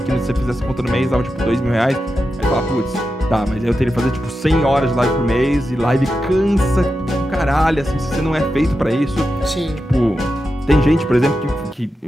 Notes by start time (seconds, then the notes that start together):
Already playing: B3 C#4 B4
0.00 shaker
0.09 F#1 F#3 C#4 F#4 B4 C#5, shaker
0.25 shaker
0.35 F#1 F#3, kick, shaker
0.51 shaker
0.61 F#3 C#4 C#5, kick
0.77 G#1, shaker
0.86 F#2 C#4 F#4 B4 C#5, finger snap, shaker
1.02 shaker
1.13 E2 B3 C#4 F#4 C#5, kick
1.29 shaker
1.39 F#2 F#3 C#4 F#4 B4 C#5, kick, shaker
1.54 shaker
1.65 F#2 C#4
1.80 shaker
1.90 B3 C#4 F#4 B4 C#5, finger snap, shaker
2.07 F#1, shaker
2.16 E1 F#3 C#4 F#4 C#5, kick, shaker
2.32 F#1, shaker
2.42 G#1 F#3 D#4 F#4 G#4 B4, kick, crash
2.67 F#3 D#4 F#4 B4, shaker
2.84 G#1
2.94 D#4 F#4 G#4 B4, snare, shaker
3.19 G#1 B3 D#4 F#4 B4, kick, shaker
3.36 shaker
3.46 D#2 F#3, kick, shaker
3.71 B1 D#4 B4, kick, shaker
3.88 shaker
3.98 B3 D#4 F#4 G#4, snare, shaker
4.02 B4
4.13 snare
4.24 D#4, shaker
4.50 E1 F#3 E4 F#4 G#4 B4, kick, shaker
4.75 B3 F#4 B4, shaker
4.79 E4
4.92 F#1, shaker
5.02 E4 F#4 G#4 B4, snare, shaker
5.28 F#1 E4 F#4 B4, kick, shaker
5.32 E4
5.44 shaker
5.53 B3, kick, shaker
5.79 E1 F#4 G#4 B4, shaker
5.84 E4
5.96 shaker
6.05 G#1 E4 G#4, snare, shaker
6.09 F#4 B4
6.31 A#1 G#4, shaker
6.47 shaker
6.57 B1 F#3 C#4 F#4 B4 C#5, kick, shaker
6.82 B3 C#4 F#4 C#5, shaker
6.99 B1
7.08 C#4 F#4 B4 C#5, snare, shaker
7.34 B1 C#4 F#4 C#5, kick, shaker
7.50 shaker
7.60 F#1 B3, kick, shaker
7.85 E1 C#4 F#4 C#5, kick, shaker
8.03 shaker
8.11 C#4 F#4 B4 C#5, snare, shaker
8.38 F#1 F#3 C#4 F#4 B4 C#5, shaker
8.64 F#3, kick, shaker
8.90 B3 C#4 F#4 C#5, shaker
9.06 G#1
9.16 C#4 F#4 B4 C#5, snare, shaker
9.41 G#1 C#4 F#4 C#5, kick, shaker
9.58 shaker
9.68 B3, kick, shaker
9.93 F#1 C#4 F#4 C#5, kick, shaker
10.17 A#1 C#4 F#4 B4 C#5, snare, shaker
10.35 snare
10.44 F#1 F#4, shaker
10.61 shaker
10.69 G#1 F#3 D#4 F#4 G#4 B4, kick, shaker
10.95 B3 D#4 F#4 B4, shaker
11.12 G#1, shaker
11.22 D#4 F#4 G#4 B4, snare, shaker
11.47 G#1 D#4 F#4 B4, kick, shaker
11.65 shaker